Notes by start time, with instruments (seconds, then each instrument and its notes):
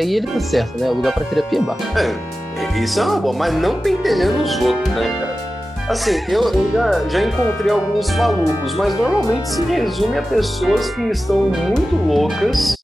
Already playing: upright bass A#1
0.02 closed hi-hat
0.25 grand piano D#3 G3 C4 C#4 F4, trumpet section C5 C#5 F5 G5, muted upright bass stroke, open hi-hat
0.40 upright bass D#2, saxophone section F3 A#3 C#4 G#4, kick, open hi-hat
0.78 saxophone section G3 A#4, closed hi-hat
0.82 saxophone section C#4 F4
1.02 trumpet section C5 C#5 F5 G5, muted upright bass stroke, open hi-hat
1.16 upright bass A#2, kick, open hi-hat
1.22 saxophone section A#3 F4 G4 C#5
1.54 saxophone section A#3 F4 G4 C5, closed hi-hat
1.79 saxophone section E4, trumpet section A#4 C#5 E5 G5, snare, ride
1.83 saxophone section G3 C#4 A#4
1.92 upright bass E2
2.32 closed hi-hat
2.55 trumpet section A#4 C#5 E5 G5, open hi-hat
2.70 upright bass G2, kick, open hi-hat
2.95 grand piano E3 G3 A#3 C#4 G4
3.08 closed hi-hat
3.32 open hi-hat
3.46 upright bass A#1, saxophone section F3 C4 D4 G#4, kick, open hi-hat
3.84 closed hi-hat
3.91 saxophone section G#3 D4 F4 A#4
4.09 grand piano D3 G#3 A#3 C4 G4
4.23 upright bass F2, kick, open hi-hat
4.28 saxophone section C4 F4 G#4 D5
4.47 grand piano D3 G#3 A#3 C4 G4, trumpet section G#4 C5 D5 G5
4.60 upright bass D#2, saxophone section C4, closed hi-hat
4.64 saxophone section F4 G#4 D#5
4.85 saxophone section D4 A4 C5, kick, ride
4.90 saxophone section F5
4.99 upright bass D2, grand piano F3 A3 C4 D4 A4, trumpet section A4 C5 D5 F5
5.38 closed hi-hat
5.62 open hi-hat
5.76 upright bass G1, trumpet section G4 B4 D5 G5, kick, open hi-hat
6.15 upright bass C#2
6.28 snare
6.40 snare
6.53 upright bass C2, grand piano D#3 G3 A#3 C4 G4, saxophone section G3 C4 D#4 A#4, kick, crash
6.92 saxophone section A#3 D#4 G4 C5, closed hi-hat
7.15 trumpet section A#4 C5 D#5 G5
7.31 upright bass D#2, saxophone section C4 G4 A#4 D#5, kick, open hi-hat
7.69 saxophone section A#3 D#4 G4 D5, closed hi-hat
7.95 saxophone section A#3 D#4 G4 C5
8.07 upright bass F2, grand piano D#3 G3 A3 D4 F4, saxophone section C4 G4 A4 D5, trumpet section A4 D5 D#5 G5, kick, open hi-hat
8.46 saxophone section C4 G4 A4 D#5, closed hi-hat
8.71 open hi-hat
8.84 upright bass C2, saxophone section D#4 A4 C5 G5, kick, open hi-hat
9.23 saxophone section D#4 A4 C5 F5, closed hi-hat
9.47 grand piano D3 G#3 A#3 C4 G4, saxophone section C4 G4 A4 D#5, open hi-hat
9.61 upright bass A#1, saxophone section F3 C4 D4 G#4, kick, open hi-hat
9.98 upright bass G#1, closed hi-hat
10.02 saxophone section G#3 D4 F4 A#4
10.24 open hi-hat
10.37 upright bass G1, saxophone section F3 B3 D4 G4, kick, open hi-hat
10.61 grand piano F3 G3 B3 D4 G4, trumpet section G4 B4 D5 F5
10.77 closed hi-hat
11.01 muted upright bass stroke
11.14 upright bass C2, saxophone section D#3 A#3 C4 G4, kick, open hi-hat
11.39 grand piano D#3 G3 A#3 C4 G4
11.52 trumpet section A#4 C5 D#5 G5, snare
11.76 saxophone section G3 C4 D#4 A4, kick, ride
11.91 upright bass F2
12.16 mid tom
12.28 trumpet section A4 D5 D#5 G5, snare
12.53 upright bass A1, grand piano D3 G#3 A#3 C4 G4, kick, crash
12.65 upright bass A#1, trombone section D3 G#3 C4 G4, kick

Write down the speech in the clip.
aí ele tá certo, né? O lugar para terapia é bar. É, isso é uma boa, mas não pentelhando os outros, né, cara? Assim, eu, eu já, já encontrei alguns malucos, mas normalmente se resume a pessoas que estão muito loucas,